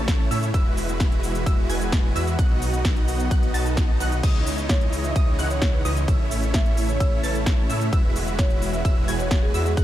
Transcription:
Already playing: A1 C#3 A3 C#4 E4 C#5 A5 A6
0.08 kick, snare, closed hi-hat, ride, shaker
0.31 A2 A3 C#4 E4 C#5 E5 E6, open hi-hat, shaker
0.43 closed hi-hat, shaker
0.54 E1 E3 G#3 E4 F#4 B4 E5 E6, kick, closed hi-hat, ride, shaker
0.77 open hi-hat, shaker
0.89 closed hi-hat, shaker
1.00 kick, snare, closed hi-hat, ride, shaker
1.12 closed hi-hat
1.23 open hi-hat, shaker
1.35 closed hi-hat, shaker
1.46 E1 G#3 E4 F#4 B4 E5 E6, kick, closed hi-hat, ride, shaker
1.70 E1 G#3 E4 F#4 B4 G#5 G#6, open hi-hat, shaker
1.81 closed hi-hat, shaker
1.92 kick, snare, closed hi-hat, ride, shaker
2.16 E2 G#3 E4 F#4 B4 E5 E6, open hi-hat, shaker
2.27 closed hi-hat, shaker
2.39 B1 D#3 B3 D#4 F#4 D#5 F#5 F#6, kick, closed hi-hat, ride, shaker
2.62 open hi-hat, shaker
2.73 closed hi-hat, shaker
2.85 kick, snare, closed hi-hat, ride, shaker
2.96 closed hi-hat
3.08 open hi-hat, shaker
3.20 closed hi-hat, shaker
3.31 B1 B3 D#4 F#4 D#5 F#6, kick, closed hi-hat, ride, shaker
3.43 closed hi-hat
3.54 B1 B3 D#4 F#4 D#5 A5 A6, open hi-hat, shaker
3.66 closed hi-hat, shaker
3.77 kick, snare, closed hi-hat, ride, shaker
4.00 B1 B3 D#4 F#4 D#5 F#5 F#6, open hi-hat, shaker
4.12 closed hi-hat, shaker
4.23 C#2 C#3 E3 G#3 D#4 E4 C#5 D#5 D#6, kick, closed hi-hat, crash, ride, shaker
4.47 open hi-hat, shaker
4.58 closed hi-hat, shaker
4.69 C#5, kick, snare, closed hi-hat, ride, shaker
4.81 closed hi-hat
4.93 open hi-hat, shaker
5.04 E5, closed hi-hat, shaker
5.16 C#2 G#3 D#6, kick, closed hi-hat, ride, shaker
5.39 C#2 G#3 D#4 E4 C#5 F#5 F#6, open hi-hat, shaker
5.50 C#5, closed hi-hat, shaker
5.62 kick, snare, closed hi-hat, ride, shaker
5.73 B4
5.85 C#2 G#3 D#4 E4 B4 C#5 D#5 D#6, open hi-hat, shaker
5.97 closed hi-hat, shaker
6.08 A1 A3 C#4 E4 C#5 E5 E6, kick, closed hi-hat, ride, shaker
6.31 open hi-hat, shaker
6.43 closed hi-hat, shaker
6.54 E5, kick, snare, closed hi-hat, ride, shaker
6.66 closed hi-hat
6.77 open hi-hat, shaker
6.89 C#5, closed hi-hat, shaker
7.00 A1 A3 C#4 E4 C#5 E6, kick, closed hi-hat, ride, shaker
7.23 A1 A3 C#4 E4 B4 C#5 A5 A6, open hi-hat, shaker
7.35 closed hi-hat, shaker
7.46 kick, snare, closed hi-hat, ride, shaker
7.70 A2 A3 C#4 E4 C#5 E5 E6, open hi-hat, shaker
7.81 closed hi-hat, shaker
7.93 E1 E3 G#3 E4 F#4 B4 E6, kick, closed hi-hat, ride, shaker
8.16 open hi-hat, shaker
8.27 closed hi-hat, shaker
8.39 C#5, kick, snare, closed hi-hat, ride, shaker
8.50 closed hi-hat
8.62 open hi-hat, shaker
8.73 E5, closed hi-hat, shaker
8.85 E1 E4 F#4 E6, kick, closed hi-hat, ride, shaker
9.08 E1 G#3 E4 F#4 B4 G#5 G#6, open hi-hat, shaker
9.19 C#5, closed hi-hat, shaker
9.31 kick, snare, closed hi-hat, ride, shaker
9.43 G#4
9.54 E2 G#3 E4 F#4 G#4 B4 E5 E6, open hi-hat, shaker
9.66 G#4, closed hi-hat, shaker
9.77 B1 D#3 B3 D#4 F#4 G#4 D#5 F#5 F#6, kick, closed hi-hat, ride, shaker

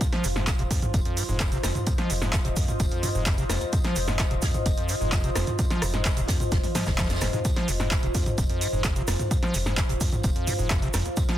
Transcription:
Already playing: F4 C5 F5
0.01 F2, kick, closed hi-hat, tambourine, cabasa
0.12 F3, snare, closed hi-hat
0.24 F1 G#2, open hi-hat, tambourine, cabasa
0.36 G#2, snare, cabasa
0.47 F2, kick, snare, clap, closed hi-hat, tambourine, cabasa
0.59 D#1 C3, closed hi-hat
0.65 D#5
0.71 F2, kick, open hi-hat, tambourine, cabasa
0.82 D#2, closed hi-hat, mid tom, cabasa
0.94 F1 F2, kick, closed hi-hat, tambourine, cabasa
1.05 F2, closed hi-hat
1.17 G#2, open hi-hat, tambourine, cabasa
1.29 F1 G#2, cabasa
1.40 F2, kick, snare, clap, closed hi-hat, tambourine, cabasa
1.52 C3, closed hi-hat, cabasa
1.63 F1 F2, cross-stick, snare, open hi-hat, tambourine, cabasa
1.75 D#2, closed hi-hat, mid tom, cabasa
1.87 F2, kick, closed hi-hat, tambourine, cabasa
1.98 F3, snare, closed hi-hat
2.10 F1 G#2, open hi-hat, tambourine, cabasa
2.22 G#2, snare, cabasa
2.33 F2, kick, snare, clap, closed hi-hat, tambourine, cabasa
2.45 D#1 C3, closed hi-hat
2.56 F2, kick, open hi-hat, tambourine, cabasa
2.68 D#2, closed hi-hat, mid tom, cabasa
2.80 F1 F2, kick, closed hi-hat, tambourine, cabasa
2.92 F2, closed hi-hat
3.03 G#2, mid tom, open hi-hat, tambourine, cabasa
3.15 F1 G#2, cabasa
3.26 F2, kick, snare, clap, closed hi-hat, tambourine, cabasa
3.38 C3, closed hi-hat, cabasa
3.49 F1 F2, cross-stick, snare, open hi-hat, tambourine, cabasa
3.61 D#2, closed hi-hat, cabasa
3.73 F2, kick, closed hi-hat, tambourine, cabasa
3.84 F3, snare, closed hi-hat
3.96 F1 G#2, open hi-hat, tambourine, cabasa
4.07 G#2, snare, cabasa
4.19 F2, kick, snare, clap, closed hi-hat, tambourine, cabasa
4.31 D#1 C3, closed hi-hat
4.42 F2, kick, snare, open hi-hat, tambourine, cabasa
4.54 D#2, closed hi-hat, mid tom, cabasa
4.66 F1 F2, kick, closed hi-hat, tambourine, cabasa
4.78 F2, closed hi-hat
4.88 G#2, open hi-hat, tambourine, cabasa
5.01 F1 G#2, cabasa
5.12 F2, kick, snare, clap, closed hi-hat, tambourine, cabasa
5.24 C3, closed hi-hat, cabasa
5.35 F1 F2, cross-stick, snare, open hi-hat, tambourine, cabasa
5.47 D#2, closed hi-hat, mid tom, cabasa
5.59 F2, kick, closed hi-hat, tambourine, cabasa
5.70 F3, snare, closed hi-hat, cabasa
5.82 F1 G#2, cross-stick, open hi-hat, tambourine, cabasa
5.93 G#2, snare, closed hi-hat, cabasa
6.05 F2, kick, snare, clap, closed hi-hat, tambourine, cabasa
6.17 D#1 C3, closed hi-hat, cabasa
6.28 F2, kick, snare, open hi-hat, tambourine, cabasa
6.40 D#2, closed hi-hat, mid tom, cabasa
6.52 F1 F2, kick, snare, closed hi-hat, high tom, tambourine, cabasa
6.64 F2, open hi-hat, high tom, cabasa
6.75 F3, snare, mid tom, open hi-hat, tambourine, cabasa
6.86 F1 F3, kick, snare, mid tom, tambourine, cabasa
6.98 F3, kick, snare, clap, closed hi-hat, mid tom, tambourine, cabasa
7.04 snare, tambourine
7.09 F2, snare, closed hi-hat, tambourine, cabasa
7.15 snare, tambourine
7.21 F1 D#2, cross-stick, snare, mid tom, open hi-hat, tambourine, cabasa
7.33 G#2, closed hi-hat, mid tom, cabasa
7.45 F2, kick, closed hi-hat, tambourine, cabasa
7.56 F3, snare, closed hi-hat
7.68 F1 G#2, open hi-hat, tambourine, cabasa
7.80 G#2, snare, cabasa
7.91 F2, kick, snare, clap, closed hi-hat, tambourine, cabasa
8.03 D#1 C3, closed hi-hat
8.08 F5
8.14 F2, kick, open hi-hat, tambourine, cabasa
8.26 D#2, closed hi-hat, mid tom, cabasa
8.38 F1 F2, kick, closed hi-hat, tambourine, cabasa
8.49 F2, closed hi-hat
8.61 G#2, open hi-hat, tambourine, cabasa
8.73 F1 G#2, cabasa
8.84 F2, kick, snare, clap, closed hi-hat, tambourine, cabasa
8.96 C3, closed hi-hat, cabasa
9.07 F1 F2, cross-stick, snare, open hi-hat, tambourine, cabasa
9.19 D#2, closed hi-hat, mid tom, cabasa
9.31 F2, kick, closed hi-hat, tambourine, cabasa
9.43 F3, snare, closed hi-hat
9.54 F1 G#2, open hi-hat, tambourine, cabasa
9.66 G#2, snare, cabasa
9.77 F2, kick, snare, clap, closed hi-hat, tambourine, cabasa
9.89 D#1 C3, closed hi-hat
10.00 F2, kick, open hi-hat, tambourine, cabasa
10.12 D#2, closed hi-hat, mid tom, cabasa
10.23 F1 F2, kick, closed hi-hat, tambourine, cabasa
10.36 F2, closed hi-hat
10.47 G#2, mid tom, open hi-hat, tambourine, cabasa
10.59 F1 G#2, cabasa
10.70 F2, kick, snare, clap, closed hi-hat, tambourine, cabasa
10.82 C3, closed hi-hat, cabasa
10.94 F1 F2, cross-stick, snare, open hi-hat, tambourine, cabasa
11.05 D#2, closed hi-hat, cabasa
11.17 F2, kick, closed hi-hat, tambourine, cabasa
11.28 F3, snare, closed hi-hat

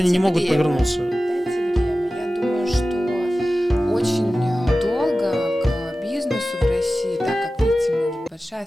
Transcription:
Already playing: G2 B3 F4
0.15 F4
0.48 B3
0.79 G2 F4, kick
1.12 G4
1.46 F4
1.76 G2 G4, kick
2.11 F4
2.42 B3
2.73 G2 F4, kick
3.07 F4
3.39 F4
3.70 G2, kick
4.01 A2
4.34 B2
4.67 C3 C4 E4 A#4 D5, kick
5.00 A#4
5.33 C#5
5.64 C3 D5, kick
6.31 C5
6.61 C3 A#4, kick
7.20 F#4
7.28 G4
7.59 C3 A#4, kick
7.93 E4
8.06 A4

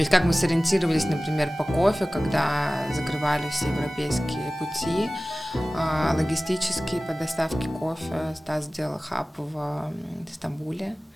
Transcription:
Already playing: G5
0.20 C2 C3 E3 G3 C4 G4 F#5 A5
0.27 G5
0.34 A5
0.46 B5
0.70 A5
0.94 G1 G2 E3 G3 C4 G4 G5
1.68 C2 C3 E3 G3 C4 G4 E5
1.92 G5
2.15 C2 C3 E3 A3 C4 A4 B5
2.41 A5
2.89 C2 C3 E3 A3 C4 A4 F#5
3.61 C2 C3 E3 A3 C4 A4
3.86 F#5
4.09 B1 B2 D#3 A3 B3 F#4 A5
4.34 G5
4.82 F#1 F#2 D#3 A3 B3 F#4 E5
5.06 F#5
5.30 D#5
5.54 B1 B2 D#3 A3 B3 F#4 B5
5.78 D2 E5
5.85 C#2
5.91 D2
5.96 D#2
6.02 E2 E3 G3 B3 G4 G5
6.45 G#5
6.51 A5
6.76 B1 B2 E3 G3 B3 G4
7.00 G5
7.50 B1 B2 D#3 A3 B3 F#4 A5
8.00 E2 B3 E4 G4 G5

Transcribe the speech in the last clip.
есть как мы сориентировались, например, по кофе, когда закрывали все европейские пути, а, логистические по доставке кофе. Стас сделал хаб в Стамбуле.